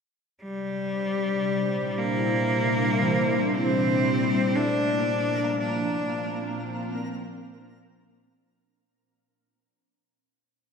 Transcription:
0, 0, Header, 1, 6, 480
1, 0, Start_track
1, 0, Tempo, 1034483
1, 197, Time_signature, 4, 2, 24, 8
1, 4978, End_track
2, 0, Start_track
2, 0, Title_t, "Synth texture"
2, 0, Program_c, 0, 99
2, 2115, Note_on_c, 0, 58, 88
2, 2117, Note_on_c, 0, 82, 81
2, 4046, Note_off_c, 0, 58, 0
2, 4047, Note_off_c, 0, 82, 0
2, 4978, End_track
3, 0, Start_track
3, 0, Title_t, "Cello"
3, 0, Program_c, 1, 42
3, 199, Note_on_c, 1, 55, 77
3, 922, Note_on_c, 1, 58, 88
3, 929, Note_off_c, 1, 55, 0
3, 1641, Note_on_c, 1, 60, 83
3, 1648, Note_off_c, 1, 58, 0
3, 2116, Note_on_c, 1, 62, 89
3, 2123, Note_off_c, 1, 60, 0
3, 2594, Note_off_c, 1, 62, 0
3, 2597, Note_on_c, 1, 62, 80
3, 3058, Note_off_c, 1, 62, 0
3, 4978, End_track
4, 0, Start_track
4, 0, Title_t, "Synth drone"
4, 0, Program_c, 2, 95
4, 198, Note_on_c, 2, 72, 65
4, 203, Note_on_c, 2, 46, 69
4, 4086, Note_off_c, 2, 72, 0
4, 4088, Note_off_c, 2, 46, 0
4, 4978, End_track
5, 0, Start_track
5, 0, Title_t, "Ambient pad"
5, 0, Program_c, 3, 92
5, 196, Note_on_c, 3, 48, 73
5, 269, Note_on_c, 3, 55, 67
5, 353, Note_on_c, 3, 62, 62
5, 706, Note_on_c, 3, 64, 71
5, 2117, Note_off_c, 3, 48, 0
5, 2118, Note_on_c, 3, 46, 80
5, 2121, Note_off_c, 3, 55, 0
5, 2325, Note_on_c, 3, 53, 70
5, 2691, Note_on_c, 3, 60, 91
5, 2888, Note_off_c, 3, 64, 0
5, 4035, Note_off_c, 3, 60, 0
5, 4038, Note_off_c, 3, 46, 0
5, 4040, Note_off_c, 3, 53, 0
5, 4040, Note_off_c, 3, 62, 0
5, 4978, End_track
6, 0, Start_track
6, 0, Title_t, "Clean electric guitar"
6, 0, Program_c, 4, 27
6, 1395, Note_on_c, 4, 52, 48
6, 1852, Note_off_c, 4, 52, 0
6, 1874, Note_on_c, 4, 55, 44
6, 2114, Note_on_c, 4, 57, 47
6, 2332, Note_off_c, 4, 55, 0
6, 4019, Note_off_c, 4, 57, 0
6, 4978, End_track
0, 0, End_of_file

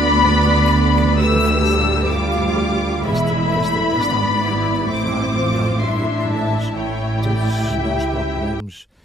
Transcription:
0, 0, Header, 1, 6, 480
1, 0, Start_track
1, 0, Tempo, 947867
1, 1076, Tempo, 921659
1, 1557, Time_signature, 4, 2, 24, 8
1, 3476, Tempo, 943396
1, 3956, Tempo, 1005025
1, 4398, End_track
2, 0, Start_track
2, 0, Title_t, "Violin section"
2, 0, Program_c, 0, 48
2, 0, Note_on_c, 0, 83, 122
2, 579, Note_off_c, 0, 83, 0
2, 604, Note_on_c, 0, 88, 104
2, 1072, Note_on_c, 0, 86, 91
2, 1078, Note_off_c, 0, 88, 0
2, 1553, Note_on_c, 0, 83, 105
2, 1555, Note_off_c, 0, 86, 0
2, 2516, Note_off_c, 0, 83, 0
2, 2525, Note_on_c, 0, 86, 91
2, 2989, Note_off_c, 0, 86, 0
2, 3002, Note_on_c, 0, 84, 73
2, 3237, Note_off_c, 0, 84, 0
2, 3245, Note_on_c, 0, 81, 78
2, 3481, Note_on_c, 0, 79, 91
2, 3482, Note_off_c, 0, 81, 0
2, 4398, Note_off_c, 0, 79, 0
2, 4398, End_track
3, 0, Start_track
3, 0, Title_t, "Violin section"
3, 0, Program_c, 1, 48
3, 0, Note_on_c, 1, 74, 96
3, 585, Note_off_c, 1, 74, 0
3, 595, Note_on_c, 1, 71, 78
3, 837, Note_off_c, 1, 71, 0
3, 837, Note_on_c, 1, 69, 67
3, 1070, Note_on_c, 1, 77, 70
3, 1074, Note_off_c, 1, 69, 0
3, 1554, Note_off_c, 1, 77, 0
3, 1554, Note_on_c, 1, 76, 70
3, 2025, Note_off_c, 1, 76, 0
3, 2036, Note_on_c, 1, 74, 72
3, 2518, Note_off_c, 1, 74, 0
3, 2520, Note_on_c, 1, 72, 67
3, 2987, Note_off_c, 1, 72, 0
3, 2995, Note_on_c, 1, 76, 62
3, 3477, Note_off_c, 1, 76, 0
3, 3480, Note_on_c, 1, 73, 58
3, 3718, Note_off_c, 1, 73, 0
3, 3721, Note_on_c, 1, 74, 59
3, 3958, Note_on_c, 1, 76, 62
3, 3959, Note_off_c, 1, 74, 0
3, 4398, Note_off_c, 1, 76, 0
3, 4398, End_track
4, 0, Start_track
4, 0, Title_t, "Viola section"
4, 0, Program_c, 2, 48
4, 0, Note_on_c, 2, 59, 77
4, 0, Note_on_c, 2, 62, 82
4, 582, Note_off_c, 2, 59, 0
4, 582, Note_off_c, 2, 62, 0
4, 604, Note_on_c, 2, 57, 75
4, 604, Note_on_c, 2, 67, 72
4, 842, Note_off_c, 2, 57, 0
4, 843, Note_on_c, 2, 55, 76
4, 1074, Note_on_c, 2, 65, 77
4, 1078, Note_off_c, 2, 67, 0
4, 1544, Note_off_c, 2, 55, 0
4, 1556, Note_off_c, 2, 65, 0
4, 1558, Note_on_c, 2, 56, 72
4, 1558, Note_on_c, 2, 64, 68
4, 1793, Note_off_c, 2, 56, 0
4, 1794, Note_on_c, 2, 57, 67
4, 2035, Note_off_c, 2, 57, 0
4, 2037, Note_off_c, 2, 64, 0
4, 2038, Note_on_c, 2, 59, 61
4, 2038, Note_on_c, 2, 62, 61
4, 2277, Note_off_c, 2, 62, 0
4, 2280, Note_on_c, 2, 64, 64
4, 2509, Note_off_c, 2, 64, 0
4, 2510, Note_off_c, 2, 59, 0
4, 2513, Note_on_c, 2, 60, 59
4, 2515, Note_on_c, 2, 64, 67
4, 2751, Note_off_c, 2, 64, 0
4, 2759, Note_on_c, 2, 65, 66
4, 2993, Note_off_c, 2, 60, 0
4, 2996, Note_off_c, 2, 65, 0
4, 2999, Note_on_c, 2, 62, 63
4, 2999, Note_on_c, 2, 64, 56
4, 3476, Note_off_c, 2, 64, 0
4, 3479, Note_off_c, 2, 62, 0
4, 3482, Note_on_c, 2, 64, 57
4, 3483, Note_off_c, 2, 64, 0
4, 3483, Note_on_c, 2, 64, 61
4, 3726, Note_on_c, 2, 67, 56
4, 3957, Note_off_c, 2, 67, 0
4, 3963, Note_on_c, 2, 67, 48
4, 4398, Note_off_c, 2, 64, 0
4, 4398, Note_off_c, 2, 67, 0
4, 4398, End_track
5, 0, Start_track
5, 0, Title_t, "Cello section"
5, 0, Program_c, 3, 48
5, 0, Note_on_c, 3, 38, 84
5, 1538, Note_off_c, 3, 38, 0
5, 1560, Note_on_c, 3, 40, 77
5, 2028, Note_off_c, 3, 40, 0
5, 2038, Note_on_c, 3, 44, 61
5, 2509, Note_off_c, 3, 44, 0
5, 2521, Note_on_c, 3, 45, 66
5, 3459, Note_off_c, 3, 45, 0
5, 3480, Note_on_c, 3, 45, 64
5, 3949, Note_off_c, 3, 45, 0
5, 3961, Note_on_c, 3, 37, 55
5, 4398, Note_off_c, 3, 37, 0
5, 4398, End_track
6, 0, Start_track
6, 0, Title_t, "Double bass section"
6, 0, Program_c, 4, 48
6, 0, Note_on_c, 4, 38, 80
6, 1537, Note_off_c, 4, 38, 0
6, 1563, Note_on_c, 4, 28, 69
6, 2030, Note_off_c, 4, 28, 0
6, 2038, Note_on_c, 4, 32, 59
6, 2509, Note_off_c, 4, 32, 0
6, 2518, Note_on_c, 4, 33, 65
6, 3458, Note_off_c, 4, 33, 0
6, 3479, Note_on_c, 4, 33, 55
6, 3948, Note_off_c, 4, 33, 0
6, 3961, Note_on_c, 4, 37, 48
6, 4398, Note_off_c, 4, 37, 0
6, 4398, End_track
0, 0, End_of_file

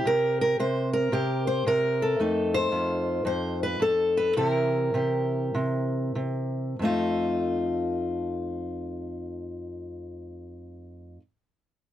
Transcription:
0, 0, Header, 1, 2, 480
1, 0, Start_track
1, 0, Tempo, 532860
1, 50, Time_signature, 4, 2, 24, 8
1, 2929, Tempo, 553506
1, 3889, Tempo, 582524
1, 4849, Tempo, 624350
1, 5809, Tempo, 651466
1, 9606, End_track
2, 0, Start_track
2, 0, Title_t, "Steel-string acoustic guitar"
2, 0, Program_c, 0, 25
2, 0, Note_on_c, 0, 67, 88
2, 49, Note_on_c, 0, 48, 66
2, 62, Note_on_c, 0, 70, 108
2, 362, Note_off_c, 0, 70, 0
2, 372, Note_on_c, 0, 70, 105
2, 526, Note_off_c, 0, 48, 0
2, 531, Note_off_c, 0, 70, 0
2, 536, Note_on_c, 0, 48, 78
2, 540, Note_off_c, 0, 67, 0
2, 541, Note_on_c, 0, 72, 99
2, 838, Note_off_c, 0, 72, 0
2, 842, Note_on_c, 0, 70, 100
2, 999, Note_off_c, 0, 48, 0
2, 1010, Note_on_c, 0, 48, 77
2, 1017, Note_on_c, 0, 67, 92
2, 1322, Note_off_c, 0, 70, 0
2, 1327, Note_on_c, 0, 72, 102
2, 1487, Note_off_c, 0, 48, 0
2, 1487, Note_off_c, 0, 72, 0
2, 1500, Note_on_c, 0, 48, 76
2, 1509, Note_on_c, 0, 70, 110
2, 1808, Note_off_c, 0, 67, 0
2, 1821, Note_on_c, 0, 69, 92
2, 1952, Note_off_c, 0, 48, 0
2, 1976, Note_off_c, 0, 70, 0
2, 1978, Note_on_c, 0, 41, 70
2, 1983, Note_on_c, 0, 57, 44
2, 1988, Note_on_c, 0, 63, 54
2, 2292, Note_on_c, 0, 72, 112
2, 2438, Note_off_c, 0, 41, 0
2, 2447, Note_off_c, 0, 69, 0
2, 2447, Note_on_c, 0, 41, 75
2, 2451, Note_on_c, 0, 65, 43
2, 2915, Note_off_c, 0, 41, 0
2, 2926, Note_on_c, 0, 41, 73
2, 2931, Note_off_c, 0, 72, 0
2, 2942, Note_on_c, 0, 72, 94
2, 3249, Note_off_c, 0, 72, 0
2, 3258, Note_on_c, 0, 71, 97
2, 3391, Note_off_c, 0, 41, 0
2, 3401, Note_on_c, 0, 41, 82
2, 3406, Note_off_c, 0, 65, 0
2, 3412, Note_off_c, 0, 71, 0
2, 3422, Note_on_c, 0, 69, 101
2, 3728, Note_on_c, 0, 71, 87
2, 3877, Note_off_c, 0, 57, 0
2, 3881, Note_off_c, 0, 63, 0
2, 3888, Note_off_c, 0, 41, 0
2, 3891, Note_off_c, 0, 71, 0
2, 3895, Note_on_c, 0, 48, 74
2, 3898, Note_off_c, 0, 69, 0
2, 3900, Note_on_c, 0, 70, 88
2, 3902, Note_on_c, 0, 52, 52
2, 3910, Note_on_c, 0, 64, 44
2, 3917, Note_on_c, 0, 67, 48
2, 4359, Note_off_c, 0, 48, 0
2, 4362, Note_off_c, 0, 67, 0
2, 4368, Note_on_c, 0, 48, 67
2, 4374, Note_on_c, 0, 67, 50
2, 4853, Note_off_c, 0, 48, 0
2, 4866, Note_on_c, 0, 48, 77
2, 5324, Note_off_c, 0, 48, 0
2, 5333, Note_on_c, 0, 48, 69
2, 5794, Note_off_c, 0, 67, 0
2, 5795, Note_off_c, 0, 52, 0
2, 5796, Note_off_c, 0, 48, 0
2, 5799, Note_off_c, 0, 64, 0
2, 5814, Note_off_c, 0, 70, 0
2, 5824, Note_on_c, 0, 41, 62
2, 5844, Note_on_c, 0, 57, 55
2, 5856, Note_on_c, 0, 63, 58
2, 5865, Note_on_c, 0, 65, 79
2, 9048, Note_off_c, 0, 41, 0
2, 9059, Note_off_c, 0, 65, 0
2, 9068, Note_off_c, 0, 57, 0
2, 9079, Note_off_c, 0, 63, 0
2, 9606, End_track
0, 0, End_of_file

